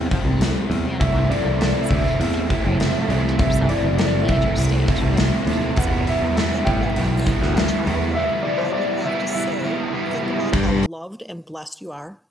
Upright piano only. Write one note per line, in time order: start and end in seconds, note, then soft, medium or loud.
0.00 0.67 G5 medium
1.00 1.28 E5 medium
1.30 1.58 D5 medium
1.59 1.90 D5 medium
1.89 2.75 E5 medium
3.38 3.69 E5 medium
3.69 3.96 D5 medium
3.97 4.29 D5 medium
4.30 5.14 E5 medium
5.78 6.08 F#5 medium
6.07 6.34 E5 medium
6.36 6.67 E5 medium
6.65 7.51 G5 medium
8.14 8.46 E5 medium
8.43 8.59 D5 medium
8.58 8.74 C5 medium
8.72 9.04 D5 medium
9.04 9.31 E5 medium
9.33 9.89 E5 medium